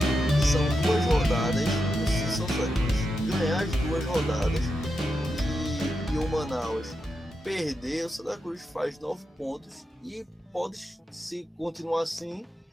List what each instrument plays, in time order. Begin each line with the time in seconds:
Already playing: lead electric guitar D#5
0.00 fingered electric bass C2, overdriven electric guitar C3, snare, ride
0.27 fingered electric bass D2, overdriven electric guitar D3, lead electric guitar D5, ride
0.42 fingered electric bass D2, overdriven electric guitar D3, kick, ride
0.68 fingered electric bass D2, overdriven electric guitar D3, lead electric guitar E5, ride
0.82 fingered electric bass F2, overdriven electric guitar F3, lead electric guitar F#5, snare, ride
1.10 fingered electric bass D2, overdriven electric guitar D3, lead electric guitar E5, kick, ride
1.25 fingered electric bass A1, overdriven electric guitar A2, kick, ride
1.51 fingered electric bass A1, overdriven electric guitar A2, ride
1.64 fingered electric bass G1, overdriven electric guitar G2, snare, ride
1.92 fingered electric bass A1, overdriven electric guitar A2, ride
2.06 fingered electric bass A1, overdriven electric guitar A2, kick, ride
2.35 fingered electric bass A1, overdriven electric guitar A2, ride
2.48 fingered electric bass C2, overdriven electric guitar C3, snare, ride
2.75 fingered electric bass A1, overdriven electric guitar A2, kick, ride
2.89 fingered electric bass A1, overdriven electric guitar A2, kick, ride
3.17 fingered electric bass A1, overdriven electric guitar A2, ride
3.31 fingered electric bass G1, overdriven electric guitar G2, snare, ride
3.59 fingered electric bass A1, overdriven electric guitar A2, ride
3.73 fingered electric bass C2, overdriven electric guitar C3, kick, ride
4.01 ride
4.14 fingered electric bass D2, overdriven electric guitar D3, snare, ride
4.42 fingered electric bass E2, overdriven electric guitar E3, kick, ride
4.56 fingered electric bass E1, overdriven electric guitar E2, kick, ride
4.83 fingered electric bass E1, overdriven electric guitar E2, lead electric guitar C5, ride
4.97 fingered electric bass D2, overdriven electric guitar D3, snare, ride
5.25 fingered electric bass E1, overdriven electric guitar E2, ride
5.38 fingered electric bass E1, overdriven electric guitar E2, lead electric guitar E5, kick, ride
5.65 fingered electric bass E1, overdriven electric guitar E2, ride
5.79 fingered electric bass G1, overdriven electric guitar G2, lead electric guitar E5, snare, ride
6.07 fingered electric bass E1, overdriven electric guitar E2, lead electric guitar G#5, kick, ride
6.21 fingered electric bass E1, overdriven electric guitar E2, kick, ride
6.48 fingered electric bass E1, overdriven electric guitar E2, lead electric guitar E5, ride
6.62 fingered electric bass D2, overdriven electric guitar D3, lead electric guitar B4, snare, ride
6.90 fingered electric bass E1, overdriven electric guitar E2, lead electric guitar E5, ride
7.03 fingered electric bass E1, overdriven electric guitar E2, lead electric guitar D5, kick, ride
7.31 fingered electric bass E1, overdriven electric guitar E2, lead electric guitar E5, ride
7.44 fingered electric bass G1, overdriven electric guitar G2, lead electric guitar E5, snare, ride
7.71 fingered electric bass E1, overdriven electric guitar E2, lead electric guitar D#5, kick, ride
7.85 fingered electric bass A1, overdriven electric guitar A2, kick, ride
8.13 fingered electric bass A1, overdriven electric guitar A2, lead electric guitar C#5, ride
8.26 fingered electric bass G1, overdriven electric guitar G2, snare, ride
8.52 fingered electric bass A1, overdriven electric guitar A2, ride
8.57 lead electric guitar E5
8.68 fingered electric bass A1, overdriven electric guitar A2, lead electric guitar C#5, kick, ride
8.93 fingered electric bass A1, overdriven electric guitar A2, ride
9.07 fingered electric bass C2, overdriven electric guitar C3, snare, ride
9.11 lead electric guitar A4
9.36 fingered electric bass A1, overdriven electric guitar A2, lead electric guitar G#4, kick, ride
9.49 fingered electric bass E1, overdriven electric guitar E2, kick, ride
9.74 fingered electric bass E1, overdriven electric guitar E2, ride
9.89 fingered electric bass D2, overdriven electric guitar D3, snare, ride
10.18 fingered electric bass E1, overdriven electric guitar E2, snare, ride
10.31 fingered electric bass G1, overdriven electric guitar G2, kick, ride
10.60 ride
10.72 fingered electric bass A1, overdriven electric guitar A2, snare
11.00 fingered electric bass B1, overdriven electric guitar B2, snare
11.09 snare